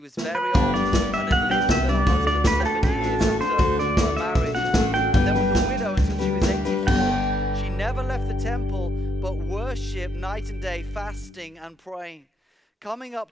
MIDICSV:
0, 0, Header, 1, 5, 480
1, 0, Start_track
1, 0, Key_signature, 1, "major"
1, 0, Tempo, 379507
1, 694, Time_signature, 4, 2, 24, 8
1, 5494, Tempo, 406504
1, 7414, Tempo, 451128
1, 8374, Tempo, 473186
1, 14741, End_track
2, 0, Start_track
2, 0, Title_t, "Pedal steel guitar"
2, 0, Program_c, 0, 26
2, 441, Note_on_c, 0, 71, 81
2, 933, Note_on_c, 0, 74, 82
2, 942, Note_off_c, 0, 71, 0
2, 1428, Note_off_c, 0, 74, 0
2, 1437, Note_on_c, 0, 76, 84
2, 1672, Note_off_c, 0, 76, 0
2, 1673, Note_on_c, 0, 78, 103
2, 1907, Note_off_c, 0, 78, 0
2, 1912, Note_on_c, 0, 79, 92
2, 2149, Note_off_c, 0, 79, 0
2, 2166, Note_on_c, 0, 76, 88
2, 2393, Note_on_c, 0, 74, 84
2, 2396, Note_off_c, 0, 76, 0
2, 2855, Note_off_c, 0, 74, 0
2, 2870, Note_on_c, 0, 74, 89
2, 3108, Note_off_c, 0, 74, 0
2, 3128, Note_on_c, 0, 71, 80
2, 3290, Note_on_c, 0, 67, 59
2, 3295, Note_off_c, 0, 71, 0
2, 3341, Note_off_c, 0, 67, 0
2, 3359, Note_on_c, 0, 69, 77
2, 3577, Note_off_c, 0, 69, 0
2, 3593, Note_on_c, 0, 69, 90
2, 4250, Note_off_c, 0, 69, 0
2, 4309, Note_on_c, 0, 72, 80
2, 4792, Note_off_c, 0, 72, 0
2, 4799, Note_on_c, 0, 74, 89
2, 5269, Note_on_c, 0, 76, 93
2, 5280, Note_off_c, 0, 74, 0
2, 5733, Note_on_c, 0, 78, 91
2, 5746, Note_off_c, 0, 76, 0
2, 6191, Note_off_c, 0, 78, 0
2, 6196, Note_on_c, 0, 79, 79
2, 6425, Note_off_c, 0, 79, 0
2, 6439, Note_on_c, 0, 79, 92
2, 8089, Note_off_c, 0, 79, 0
2, 8371, Note_on_c, 0, 79, 81
2, 12743, Note_off_c, 0, 79, 0
2, 14741, End_track
3, 0, Start_track
3, 0, Title_t, "Steel-string acoustic guitar"
3, 0, Program_c, 1, 25
3, 678, Note_on_c, 1, 43, 67
3, 684, Note_on_c, 1, 50, 81
3, 695, Note_on_c, 1, 55, 76
3, 696, Note_on_c, 1, 59, 81
3, 701, Note_on_c, 1, 62, 79
3, 709, Note_on_c, 1, 67, 84
3, 918, Note_off_c, 1, 67, 0
3, 926, Note_off_c, 1, 43, 0
3, 929, Note_off_c, 1, 50, 0
3, 932, Note_off_c, 1, 62, 0
3, 933, Note_on_c, 1, 67, 40
3, 934, Note_off_c, 1, 55, 0
3, 935, Note_off_c, 1, 59, 0
3, 947, Note_on_c, 1, 62, 39
3, 952, Note_on_c, 1, 59, 38
3, 965, Note_on_c, 1, 55, 38
3, 1149, Note_off_c, 1, 55, 0
3, 1164, Note_on_c, 1, 55, 50
3, 1165, Note_off_c, 1, 59, 0
3, 1174, Note_off_c, 1, 67, 0
3, 1178, Note_off_c, 1, 62, 0
3, 1180, Note_on_c, 1, 59, 55
3, 1193, Note_on_c, 1, 62, 55
3, 1195, Note_on_c, 1, 67, 53
3, 1867, Note_off_c, 1, 67, 0
3, 1882, Note_on_c, 1, 67, 51
3, 1886, Note_off_c, 1, 59, 0
3, 1889, Note_off_c, 1, 55, 0
3, 1891, Note_off_c, 1, 62, 0
3, 1896, Note_on_c, 1, 62, 48
3, 1901, Note_on_c, 1, 59, 44
3, 1913, Note_on_c, 1, 55, 41
3, 2110, Note_off_c, 1, 55, 0
3, 2121, Note_off_c, 1, 59, 0
3, 2125, Note_on_c, 1, 55, 60
3, 2127, Note_off_c, 1, 62, 0
3, 2127, Note_off_c, 1, 67, 0
3, 2136, Note_on_c, 1, 59, 55
3, 2142, Note_on_c, 1, 62, 57
3, 2158, Note_on_c, 1, 67, 56
3, 2351, Note_off_c, 1, 67, 0
3, 2366, Note_off_c, 1, 62, 0
3, 2366, Note_on_c, 1, 67, 45
3, 2369, Note_off_c, 1, 55, 0
3, 2375, Note_off_c, 1, 59, 0
3, 2381, Note_on_c, 1, 62, 48
3, 2391, Note_on_c, 1, 59, 39
3, 2396, Note_on_c, 1, 55, 36
3, 2609, Note_off_c, 1, 67, 0
3, 2611, Note_off_c, 1, 62, 0
3, 2616, Note_on_c, 1, 50, 66
3, 2618, Note_off_c, 1, 55, 0
3, 2621, Note_off_c, 1, 59, 0
3, 2623, Note_on_c, 1, 57, 68
3, 2626, Note_on_c, 1, 62, 70
3, 2635, Note_on_c, 1, 66, 69
3, 2642, Note_on_c, 1, 69, 69
3, 2818, Note_off_c, 1, 69, 0
3, 2834, Note_on_c, 1, 69, 45
3, 2839, Note_off_c, 1, 66, 0
3, 2854, Note_off_c, 1, 50, 0
3, 2855, Note_on_c, 1, 66, 43
3, 2856, Note_off_c, 1, 62, 0
3, 2858, Note_off_c, 1, 57, 0
3, 2871, Note_on_c, 1, 62, 36
3, 3079, Note_off_c, 1, 62, 0
3, 3083, Note_off_c, 1, 69, 0
3, 3087, Note_on_c, 1, 57, 56
3, 3093, Note_off_c, 1, 66, 0
3, 3095, Note_on_c, 1, 62, 64
3, 3111, Note_on_c, 1, 66, 53
3, 3120, Note_on_c, 1, 69, 58
3, 3789, Note_off_c, 1, 69, 0
3, 3804, Note_on_c, 1, 69, 54
3, 3805, Note_off_c, 1, 66, 0
3, 3808, Note_off_c, 1, 57, 0
3, 3821, Note_on_c, 1, 66, 46
3, 3823, Note_off_c, 1, 62, 0
3, 3828, Note_on_c, 1, 62, 38
3, 4041, Note_off_c, 1, 62, 0
3, 4042, Note_on_c, 1, 57, 56
3, 4047, Note_off_c, 1, 69, 0
3, 4055, Note_off_c, 1, 66, 0
3, 4056, Note_on_c, 1, 62, 59
3, 4068, Note_on_c, 1, 66, 60
3, 4076, Note_on_c, 1, 69, 62
3, 4275, Note_off_c, 1, 69, 0
3, 4285, Note_off_c, 1, 57, 0
3, 4290, Note_on_c, 1, 69, 51
3, 4293, Note_off_c, 1, 62, 0
3, 4293, Note_off_c, 1, 66, 0
3, 4308, Note_on_c, 1, 66, 46
3, 4331, Note_on_c, 1, 62, 39
3, 4529, Note_off_c, 1, 62, 0
3, 4529, Note_off_c, 1, 66, 0
3, 4529, Note_off_c, 1, 69, 0
3, 4529, Note_on_c, 1, 50, 68
3, 4531, Note_on_c, 1, 57, 78
3, 4544, Note_on_c, 1, 66, 74
3, 4545, Note_on_c, 1, 62, 69
3, 4554, Note_on_c, 1, 69, 74
3, 4765, Note_off_c, 1, 69, 0
3, 4768, Note_off_c, 1, 50, 0
3, 4770, Note_off_c, 1, 57, 0
3, 4776, Note_off_c, 1, 62, 0
3, 4776, Note_off_c, 1, 66, 0
3, 4780, Note_on_c, 1, 69, 45
3, 4795, Note_on_c, 1, 66, 42
3, 4812, Note_on_c, 1, 62, 40
3, 5015, Note_off_c, 1, 69, 0
3, 5019, Note_off_c, 1, 62, 0
3, 5022, Note_off_c, 1, 66, 0
3, 5025, Note_on_c, 1, 57, 56
3, 5034, Note_on_c, 1, 62, 56
3, 5050, Note_on_c, 1, 66, 59
3, 5057, Note_on_c, 1, 69, 62
3, 5710, Note_off_c, 1, 69, 0
3, 5724, Note_on_c, 1, 69, 49
3, 5731, Note_off_c, 1, 57, 0
3, 5733, Note_off_c, 1, 66, 0
3, 5747, Note_on_c, 1, 66, 45
3, 5755, Note_off_c, 1, 62, 0
3, 5759, Note_on_c, 1, 62, 39
3, 5955, Note_off_c, 1, 69, 0
3, 5956, Note_on_c, 1, 57, 58
3, 5958, Note_off_c, 1, 62, 0
3, 5963, Note_off_c, 1, 66, 0
3, 5972, Note_on_c, 1, 62, 55
3, 5977, Note_on_c, 1, 66, 62
3, 5993, Note_on_c, 1, 69, 69
3, 6180, Note_off_c, 1, 69, 0
3, 6190, Note_off_c, 1, 57, 0
3, 6194, Note_on_c, 1, 69, 51
3, 6196, Note_off_c, 1, 66, 0
3, 6198, Note_off_c, 1, 62, 0
3, 6210, Note_on_c, 1, 66, 38
3, 6221, Note_on_c, 1, 62, 42
3, 6429, Note_off_c, 1, 62, 0
3, 6429, Note_off_c, 1, 69, 0
3, 6434, Note_on_c, 1, 43, 70
3, 6437, Note_off_c, 1, 66, 0
3, 6438, Note_on_c, 1, 50, 76
3, 6441, Note_on_c, 1, 55, 72
3, 6444, Note_on_c, 1, 62, 73
3, 6450, Note_on_c, 1, 71, 79
3, 6451, Note_on_c, 1, 67, 79
3, 6664, Note_off_c, 1, 71, 0
3, 6671, Note_off_c, 1, 43, 0
3, 6671, Note_off_c, 1, 67, 0
3, 6673, Note_off_c, 1, 50, 0
3, 6675, Note_off_c, 1, 55, 0
3, 6676, Note_off_c, 1, 62, 0
3, 6678, Note_on_c, 1, 71, 50
3, 6686, Note_on_c, 1, 67, 46
3, 6699, Note_on_c, 1, 62, 42
3, 6705, Note_on_c, 1, 55, 39
3, 6882, Note_off_c, 1, 55, 0
3, 6896, Note_on_c, 1, 55, 53
3, 6900, Note_off_c, 1, 62, 0
3, 6907, Note_off_c, 1, 67, 0
3, 6914, Note_on_c, 1, 62, 52
3, 6918, Note_off_c, 1, 71, 0
3, 6922, Note_on_c, 1, 67, 57
3, 6933, Note_on_c, 1, 71, 58
3, 7631, Note_off_c, 1, 71, 0
3, 7639, Note_off_c, 1, 55, 0
3, 7644, Note_on_c, 1, 71, 54
3, 7645, Note_off_c, 1, 67, 0
3, 7647, Note_off_c, 1, 62, 0
3, 7658, Note_on_c, 1, 67, 50
3, 7666, Note_on_c, 1, 62, 47
3, 7672, Note_on_c, 1, 55, 48
3, 7873, Note_off_c, 1, 55, 0
3, 7882, Note_off_c, 1, 71, 0
3, 7886, Note_on_c, 1, 55, 59
3, 7887, Note_off_c, 1, 62, 0
3, 7890, Note_off_c, 1, 67, 0
3, 7900, Note_on_c, 1, 62, 60
3, 7908, Note_on_c, 1, 67, 72
3, 7917, Note_on_c, 1, 71, 67
3, 8124, Note_off_c, 1, 71, 0
3, 8127, Note_off_c, 1, 55, 0
3, 8134, Note_off_c, 1, 62, 0
3, 8136, Note_off_c, 1, 67, 0
3, 8136, Note_on_c, 1, 71, 55
3, 8148, Note_on_c, 1, 67, 51
3, 8154, Note_on_c, 1, 62, 51
3, 8164, Note_on_c, 1, 55, 38
3, 8325, Note_on_c, 1, 43, 72
3, 8379, Note_off_c, 1, 71, 0
3, 8381, Note_on_c, 1, 50, 73
3, 8385, Note_off_c, 1, 67, 0
3, 8388, Note_off_c, 1, 62, 0
3, 8393, Note_off_c, 1, 55, 0
3, 8413, Note_on_c, 1, 55, 68
3, 8452, Note_on_c, 1, 62, 79
3, 8483, Note_on_c, 1, 67, 77
3, 8519, Note_on_c, 1, 71, 69
3, 12740, Note_off_c, 1, 43, 0
3, 12794, Note_off_c, 1, 50, 0
3, 12826, Note_off_c, 1, 55, 0
3, 12865, Note_off_c, 1, 62, 0
3, 12895, Note_off_c, 1, 67, 0
3, 12932, Note_off_c, 1, 71, 0
3, 14741, End_track
4, 0, Start_track
4, 0, Title_t, "Upright bass"
4, 0, Program_c, 2, 32
4, 696, Note_on_c, 2, 31, 84
4, 1406, Note_off_c, 2, 31, 0
4, 1649, Note_on_c, 2, 35, 69
4, 2059, Note_off_c, 2, 35, 0
4, 2133, Note_on_c, 2, 36, 80
4, 2541, Note_off_c, 2, 36, 0
4, 2611, Note_on_c, 2, 38, 87
4, 3321, Note_off_c, 2, 38, 0
4, 3574, Note_on_c, 2, 33, 77
4, 4282, Note_off_c, 2, 33, 0
4, 4536, Note_on_c, 2, 38, 88
4, 5248, Note_off_c, 2, 38, 0
4, 5506, Note_on_c, 2, 35, 77
4, 5893, Note_off_c, 2, 35, 0
4, 5963, Note_on_c, 2, 33, 78
4, 6361, Note_off_c, 2, 33, 0
4, 6433, Note_on_c, 2, 31, 89
4, 7161, Note_off_c, 2, 31, 0
4, 7420, Note_on_c, 2, 38, 73
4, 8128, Note_off_c, 2, 38, 0
4, 8379, Note_on_c, 2, 31, 93
4, 12752, Note_off_c, 2, 31, 0
4, 14741, End_track
5, 0, Start_track
5, 0, Title_t, "Drums"
5, 219, Note_on_c, 9, 38, 65
5, 345, Note_off_c, 9, 38, 0
5, 695, Note_on_c, 9, 36, 101
5, 695, Note_on_c, 9, 38, 29
5, 821, Note_off_c, 9, 38, 0
5, 822, Note_off_c, 9, 36, 0
5, 940, Note_on_c, 9, 38, 31
5, 1064, Note_off_c, 9, 38, 0
5, 1064, Note_on_c, 9, 38, 27
5, 1178, Note_on_c, 9, 36, 80
5, 1183, Note_off_c, 9, 38, 0
5, 1183, Note_on_c, 9, 38, 96
5, 1183, Note_on_c, 9, 44, 83
5, 1304, Note_off_c, 9, 36, 0
5, 1310, Note_off_c, 9, 38, 0
5, 1310, Note_off_c, 9, 44, 0
5, 1416, Note_on_c, 9, 38, 28
5, 1543, Note_off_c, 9, 38, 0
5, 1652, Note_on_c, 9, 38, 30
5, 1655, Note_on_c, 9, 36, 98
5, 1779, Note_off_c, 9, 38, 0
5, 1781, Note_off_c, 9, 36, 0
5, 1894, Note_on_c, 9, 38, 30
5, 2021, Note_off_c, 9, 38, 0
5, 2021, Note_on_c, 9, 38, 30
5, 2136, Note_on_c, 9, 36, 81
5, 2140, Note_off_c, 9, 38, 0
5, 2140, Note_on_c, 9, 38, 100
5, 2140, Note_on_c, 9, 44, 71
5, 2263, Note_off_c, 9, 36, 0
5, 2267, Note_off_c, 9, 38, 0
5, 2267, Note_off_c, 9, 44, 0
5, 2372, Note_on_c, 9, 38, 28
5, 2498, Note_off_c, 9, 38, 0
5, 2613, Note_on_c, 9, 38, 34
5, 2615, Note_on_c, 9, 36, 104
5, 2739, Note_off_c, 9, 38, 0
5, 2741, Note_off_c, 9, 36, 0
5, 2859, Note_on_c, 9, 38, 31
5, 2986, Note_off_c, 9, 38, 0
5, 3088, Note_on_c, 9, 38, 98
5, 3088, Note_on_c, 9, 44, 83
5, 3097, Note_on_c, 9, 36, 80
5, 3215, Note_off_c, 9, 38, 0
5, 3215, Note_off_c, 9, 44, 0
5, 3223, Note_off_c, 9, 36, 0
5, 3337, Note_on_c, 9, 38, 29
5, 3464, Note_off_c, 9, 38, 0
5, 3580, Note_on_c, 9, 36, 105
5, 3581, Note_on_c, 9, 38, 30
5, 3706, Note_off_c, 9, 36, 0
5, 3708, Note_off_c, 9, 38, 0
5, 3826, Note_on_c, 9, 38, 31
5, 3953, Note_off_c, 9, 38, 0
5, 4053, Note_on_c, 9, 38, 96
5, 4053, Note_on_c, 9, 44, 77
5, 4059, Note_on_c, 9, 36, 71
5, 4180, Note_off_c, 9, 38, 0
5, 4180, Note_off_c, 9, 44, 0
5, 4186, Note_off_c, 9, 36, 0
5, 4302, Note_on_c, 9, 38, 28
5, 4428, Note_off_c, 9, 38, 0
5, 4538, Note_on_c, 9, 38, 34
5, 4542, Note_on_c, 9, 36, 98
5, 4664, Note_off_c, 9, 38, 0
5, 4668, Note_off_c, 9, 36, 0
5, 4789, Note_on_c, 9, 38, 30
5, 4915, Note_off_c, 9, 38, 0
5, 5022, Note_on_c, 9, 38, 105
5, 5022, Note_on_c, 9, 44, 77
5, 5023, Note_on_c, 9, 36, 86
5, 5148, Note_off_c, 9, 38, 0
5, 5148, Note_off_c, 9, 44, 0
5, 5149, Note_off_c, 9, 36, 0
5, 5265, Note_on_c, 9, 38, 28
5, 5391, Note_off_c, 9, 38, 0
5, 5502, Note_on_c, 9, 38, 33
5, 5506, Note_on_c, 9, 36, 100
5, 5617, Note_off_c, 9, 38, 0
5, 5617, Note_on_c, 9, 38, 32
5, 5624, Note_off_c, 9, 36, 0
5, 5727, Note_off_c, 9, 38, 0
5, 5727, Note_on_c, 9, 38, 31
5, 5842, Note_off_c, 9, 38, 0
5, 5842, Note_on_c, 9, 38, 29
5, 5958, Note_off_c, 9, 38, 0
5, 5958, Note_on_c, 9, 38, 101
5, 5958, Note_on_c, 9, 44, 75
5, 5963, Note_on_c, 9, 36, 79
5, 6076, Note_off_c, 9, 38, 0
5, 6076, Note_off_c, 9, 44, 0
5, 6081, Note_off_c, 9, 36, 0
5, 6193, Note_on_c, 9, 38, 29
5, 6311, Note_off_c, 9, 38, 0
5, 6430, Note_on_c, 9, 38, 33
5, 6435, Note_on_c, 9, 36, 112
5, 6548, Note_off_c, 9, 38, 0
5, 6553, Note_off_c, 9, 36, 0
5, 6677, Note_on_c, 9, 38, 30
5, 6795, Note_off_c, 9, 38, 0
5, 6916, Note_on_c, 9, 38, 93
5, 6916, Note_on_c, 9, 44, 81
5, 6918, Note_on_c, 9, 36, 75
5, 7034, Note_off_c, 9, 38, 0
5, 7034, Note_off_c, 9, 44, 0
5, 7037, Note_off_c, 9, 36, 0
5, 7169, Note_on_c, 9, 38, 28
5, 7287, Note_off_c, 9, 38, 0
5, 7419, Note_on_c, 9, 36, 92
5, 7419, Note_on_c, 9, 38, 30
5, 7525, Note_off_c, 9, 36, 0
5, 7525, Note_off_c, 9, 38, 0
5, 7536, Note_on_c, 9, 38, 31
5, 7643, Note_off_c, 9, 38, 0
5, 7654, Note_on_c, 9, 38, 30
5, 7761, Note_off_c, 9, 38, 0
5, 7889, Note_on_c, 9, 36, 74
5, 7892, Note_on_c, 9, 38, 98
5, 7892, Note_on_c, 9, 44, 77
5, 7996, Note_off_c, 9, 36, 0
5, 7998, Note_off_c, 9, 38, 0
5, 7998, Note_off_c, 9, 44, 0
5, 8137, Note_on_c, 9, 38, 28
5, 8244, Note_off_c, 9, 38, 0
5, 8380, Note_on_c, 9, 36, 95
5, 8380, Note_on_c, 9, 49, 84
5, 8481, Note_off_c, 9, 36, 0
5, 8481, Note_off_c, 9, 49, 0
5, 14741, End_track
0, 0, End_of_file